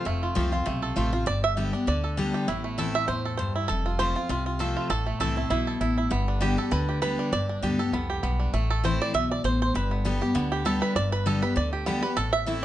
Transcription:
Already playing: five-string banjo F4 C5
0.05 upright bass F1, steel-string acoustic guitar F2, five-string banjo A3
0.23 five-string banjo F4
0.35 upright bass C2, steel-string acoustic guitar F3 A3 C4 F4, five-string banjo F4
0.52 steel-string acoustic guitar C4 F4, five-string banjo F4
0.66 upright bass B1, steel-string acoustic guitar C3, five-string banjo A3
0.82 five-string banjo A4
0.96 upright bass A1, steel-string acoustic guitar F3 A3 C4 F4, five-string banjo F4
1.12 steel-string acoustic guitar C4 F4, five-string banjo F4
1.26 upright bass G1, steel-string acoustic guitar G2, five-string banjo D5
1.44 five-string banjo E5
1.57 steel-string acoustic guitar D3 G3 B3 G4, five-string banjo G4
1.73 steel-string acoustic guitar B3 G4, five-string banjo D4
1.87 upright bass D2, steel-string acoustic guitar D3, five-string banjo D5
2.04 five-string banjo A4
2.17 steel-string acoustic guitar D3 G3 B3 G4, five-string banjo D4
2.34 five-string banjo G4
2.48 upright bass A1, steel-string acoustic guitar A2, five-string banjo E4
2.64 five-string banjo A3
2.78 steel-string acoustic guitar E3 A3 C4 E4, five-string banjo A4
2.94 steel-string acoustic guitar C4 E4, five-string banjo E5
3.08 upright bass E2, steel-string acoustic guitar A2, five-string banjo C5
3.25 five-string banjo A4
3.37 steel-string acoustic guitar G2, five-string banjo C5
3.56 five-string banjo E4
3.68 upright bass F1, steel-string acoustic guitar F2, five-string banjo A4
3.86 five-string banjo F4
3.99 steel-string acoustic guitar F3 A3 C4 F4, five-string banjo C5
4.16 steel-string acoustic guitar C4 F4, five-string banjo F4
4.29 upright bass C2, steel-string acoustic guitar C3, five-string banjo F4
4.46 five-string banjo F4
4.59 steel-string acoustic guitar F3 A3 C4 F4, five-string banjo A4
4.77 five-string banjo F4
4.90 upright bass A1, steel-string acoustic guitar A2, five-string banjo A4
5.06 five-string banjo A3
5.20 upright bass C2, steel-string acoustic guitar E3 A3 C4 E4, five-string banjo A4
5.36 steel-string acoustic guitar C4 E4, five-string banjo E4
5.50 upright bass B1, steel-string acoustic guitar B2, five-string banjo E4
5.67 five-string banjo A4
5.81 upright bass A1, steel-string acoustic guitar A2, five-string banjo E4
5.98 five-string banjo E4
6.10 upright bass G1, steel-string acoustic guitar G2, five-string banjo B3
6.28 five-string banjo D4
6.40 steel-string acoustic guitar D3 G3 B3 G4, five-string banjo G4
6.57 steel-string acoustic guitar B3 G4, five-string banjo A4
6.71 upright bass D2, steel-string acoustic guitar D3, five-string banjo B4
6.89 five-string banjo G4
7.02 steel-string acoustic guitar D3 G3 B3 G4, five-string banjo B4
7.19 five-string banjo D4
7.32 upright bass G1, steel-string acoustic guitar G2, five-string banjo D5
7.49 five-string banjo D4
7.62 upright bass D2, steel-string acoustic guitar D3 G3 B3 G4, five-string banjo G4
7.79 steel-string acoustic guitar B3 G4, five-string banjo A4
7.92 upright bass C2, steel-string acoustic guitar F2, five-string banjo B3
8.10 five-string banjo G4
8.23 upright bass B1, steel-string acoustic guitar G2, five-string banjo B3
8.40 five-string banjo D4
8.53 upright bass A1, steel-string acoustic guitar A2, five-string banjo A3
8.70 five-string banjo A4
8.84 steel-string acoustic guitar E3 A3 C4 E4, five-string banjo C5
9.02 five-string banjo D5
9.14 upright bass B1, steel-string acoustic guitar B2, five-string banjo E5
9.31 five-string banjo D5
9.44 upright bass A1, steel-string acoustic guitar A2, five-string banjo C5
9.62 five-string banjo C5
9.74 upright bass G1, steel-string acoustic guitar G2, five-string banjo B4
9.91 five-string banjo B3
10.05 steel-string acoustic guitar D3 G3 B3 G4, five-string banjo G3
10.21 steel-string acoustic guitar B3 G4, five-string banjo G4
10.35 upright bass D2, steel-string acoustic guitar D3, five-string banjo B3
10.52 five-string banjo G4
10.65 steel-string acoustic guitar D3 G3 B3 G4, five-string banjo A4
10.82 five-string banjo B4
10.96 upright bass G1, steel-string acoustic guitar G2, five-string banjo D5
11.12 five-string banjo B4
11.26 steel-string acoustic guitar D3 G3 B3 G4, five-string banjo A4
11.42 steel-string acoustic guitar B3 G4, five-string banjo B4
11.56 upright bass D2, steel-string acoustic guitar D3, five-string banjo D5
11.73 five-string banjo G4
11.86 steel-string acoustic guitar D3 G3 B3 G4, five-string banjo B3
12.02 steel-string acoustic guitar B3 G4, five-string banjo B4
12.17 upright bass A1, steel-string acoustic guitar A2, five-string banjo A4
12.33 five-string banjo E5
12.46 steel-string acoustic guitar E3 A3 C4 E4, five-string banjo E4

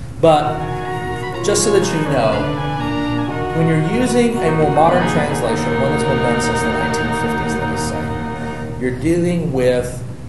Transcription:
0.36 cello D#3, viola F#4, violin A#4 F#5
0.60 violin G#5
0.85 violin A#4 A#5
1.23 violin B5
1.33 cello D#3, viola F4, violin C#5 A#5
1.59 violin G#5
1.82 viola D#4, violin B4
2.07 viola C#4
2.31 cello D3, viola D4, violin F5
2.57 violin G#5
2.79 cello A#2, viola D4, violin A#4 A#5
3.19 violin G#5
3.29 cello D#3, viola F#4, violin A#4 D#5
3.80 violin A#4
4.06 violin B4
4.33 cello D#2, viola F#4, violin A#4 D#5
4.46 viola D#4, violin F#4 F#5
4.60 viola F#4, violin A#4 D#5
4.74 viola D#4, violin F#4 F#5
4.87 cello D#2, viola B3, violin B4 B5
5.01 viola D#4, violin G#4 G#5
5.15 viola B3, violin B4 B5
5.30 viola D#4, violin G#4 G#5
5.44 cello D#2, viola D#4, violin A#4 F#5

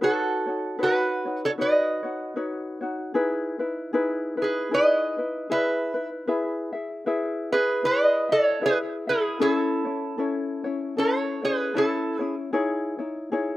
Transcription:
0.01 ukulele D#4 F#4 B4 C#5, resonator guitar played with a steel bar F#4 A4
0.47 ukulele D#4 F#4 C#5
0.79 ukulele D#4 F#4 B4 C#5
0.83 resonator guitar played with a steel bar F#4 B4
1.25 ukulele D#4 F#4 C#5
1.45 resonator guitar played with a steel bar A4 C#5
1.58 ukulele D#4 F#4 B4 C#5, resonator guitar played with a steel bar B4
1.62 resonator guitar played with a steel bar D#5
2.03 ukulele D#4 F#4 C#5
2.36 ukulele D#4 F#4 B4 C#5
2.81 ukulele D#4 F#4 C#5
3.14 ukulele D#4 E4 G#4 B4
3.59 ukulele D#4 E4 B4
3.93 ukulele D#4 E4 G#4 B4
4.37 ukulele D#4 E4 B4
4.42 resonator guitar played with a steel bar G#4 B4
4.71 ukulele D#4 E4 G#4 B4, resonator guitar played with a steel bar B4 D#5
5.18 ukulele D#4 E4 B4
5.50 ukulele E4 G#4 B4, resonator guitar played with a steel bar B4 E5
5.94 ukulele D#4 E4 B4
6.27 ukulele E4 G#4 B4 E5
6.73 ukulele E4 G#4 E5
7.06 ukulele E4 G#4 B4 E5
7.52 ukulele E4 G#4 E5, resonator guitar played with a steel bar G#4 B4
7.83 ukulele E4 G#4 B4, resonator guitar played with a steel bar B4 D#5
8.29 ukulele E4 E5, resonator guitar played with a steel bar A4 C#5
8.61 ukulele E4 G#4 B4 E5
8.66 resonator guitar played with a steel bar G#4 B4
9.07 ukulele E4 G#4 E5, resonator guitar played with a steel bar E4 G#4
9.40 ukulele C#4 E4 A4 C#5, resonator guitar played with a steel bar E4 G#4
9.52 resonator guitar played with a steel bar A4
9.85 ukulele C#4 E4 C#5
10.18 ukulele C#4 E4 A4 C#5
10.64 ukulele C#4 E4 C#5
10.97 ukulele C#4 E4 A4 C#5, resonator guitar played with a steel bar A4 C#5
11.42 ukulele C#4 E4 C#5, resonator guitar played with a steel bar G#4 B4
11.74 ukulele C#4 E4 A4 C#5, resonator guitar played with a steel bar E4 A4
12.19 ukulele C#4 E4 C#5, resonator guitar played with a steel bar G#4
12.53 ukulele D#4 E4 G#4 C#5
12.99 ukulele D#4 E4 C#5
13.32 ukulele D#4 E4 G#4 C#5

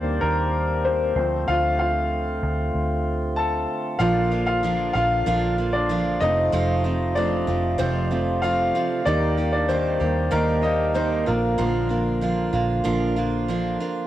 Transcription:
Already playing: fingered electric bass D#2, grand piano D#3 G3 A#3 C4 D4 A#4 C5 D5, tonewheel organ D#3 G3 A#3 G4
0.21 fingered electric bass D#2, grand piano A#3 A#4
0.85 grand piano C4 C5
1.16 fingered electric bass D2, tonewheel organ D3 A3 C4 F4, grand piano F3 A3 C4
1.48 fingered electric bass D2, grand piano F4 F5
1.79 grand piano F4 F5
2.43 fingered electric bass D2
2.74 fingered electric bass D2
3.36 grand piano A4 A5
3.99 fingered electric bass A#1, steel-string acoustic guitar A#2 F3 A#3 D4 F4, grand piano F3 A#3 D4 F4 F5, tonewheel organ F3 A#3
4.31 steel-string acoustic guitar A#3 D4 F4
4.46 grand piano F4 F5
4.63 steel-string acoustic guitar F3 A#3 D4 F4
4.93 fingered electric bass A#1, steel-string acoustic guitar A#3 D4 F4, grand piano F4 F5
5.26 fingered electric bass A#1, steel-string acoustic guitar A#2 F3 A#3 D4 F4
5.58 steel-string acoustic guitar A#3 D4 F4
5.73 grand piano D4 D5
5.89 steel-string acoustic guitar F3 A#3 D4 F4
6.20 fingered electric bass F1, tonewheel organ C3 A3, grand piano F3 A3 C4 D#4 D#5, steel-string acoustic guitar F3 A3 C4 F4
6.52 fingered electric bass F1, steel-string acoustic guitar F2 C3 F3 A3 C4 F4
6.84 steel-string acoustic guitar F3 A3 C4 F4
7.15 steel-string acoustic guitar F3 A3 C4 F4, grand piano F3 A3 C4 D4 D5
7.47 fingered electric bass F1, steel-string acoustic guitar F3 A3 C4 F4
7.78 fingered electric bass F1, steel-string acoustic guitar F2 C3 F3 A3 C4 F4, grand piano C4 C5
8.11 steel-string acoustic guitar F3 A3 C4 F4
8.42 steel-string acoustic guitar F3 A3 C4 F4, grand piano F4 F5
8.75 steel-string acoustic guitar F3 A3 C4 F4
9.05 fingered electric bass D#2, grand piano D#3 G3 A#3 D#4 D5, steel-string acoustic guitar D#3 A#3 D#4 G4, tonewheel organ D#3 G3 A#3 G4
9.37 steel-string acoustic guitar A#3 D#4 G4
9.52 grand piano D4 D5
9.68 steel-string acoustic guitar D#3 A#3 D#4 G4, grand piano C4 C5
10.00 fingered electric bass D#2, grand piano D#3 G3 A#3, steel-string acoustic guitar A#3 D#4 G4
10.31 fingered electric bass D#2, steel-string acoustic guitar D#3 A#3 D#4 G4, grand piano A#3 A#4
10.62 steel-string acoustic guitar A#3 D#4 G4, grand piano D#4 D#5
10.94 steel-string acoustic guitar D#3 A#3 D#4 G4, grand piano C4 C5
11.26 fingered electric bass A#1, tonewheel organ D3 F3 F4, steel-string acoustic guitar A#3 D4 F4, grand piano A#3 A#4
11.58 fingered electric bass A#1, steel-string acoustic guitar A#2 F3 A#3 D4 F4, grand piano D3 F3 A#3
11.89 steel-string acoustic guitar A#3 D4 F4
12.21 steel-string acoustic guitar F3 A#3 D4 F4
12.53 fingered electric bass A#1, steel-string acoustic guitar A#3 D4 F4
12.84 fingered electric bass A#1, steel-string acoustic guitar A#2 F3 A#3 D4 F4, grand piano D3 F3 A#3
13.16 steel-string acoustic guitar A#3 D4 F4
13.48 steel-string acoustic guitar F3 A#3 D4 F4
13.80 steel-string acoustic guitar A#3 D4 F4

